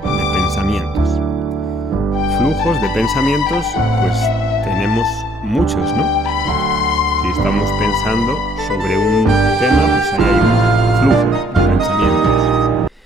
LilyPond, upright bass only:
\new Staff \with { instrumentName = "Upright bass" } { \clef bass \time 4/4 \key g \major \tempo 4 = 131 d,4.~ d,16. r32 d,4.~ d,16. r32 | g,,2.~ g,,8. r16 | a,,2.~ a,,8. r16 | d,4.~ d,16. r32 d,4.~ d,16. r32 |
g,,2.~ g,,8. r16 | \key g \minor g,,16. r8 r32 d,16. r8 r32 a,,16. r32 a,,4~ a,,16. r32 | bes,,16. r8 r32 f,,16. r8 r32 ees,16. r32 bes,,4~ bes,,32 a,,32 bes,,32 r32 | }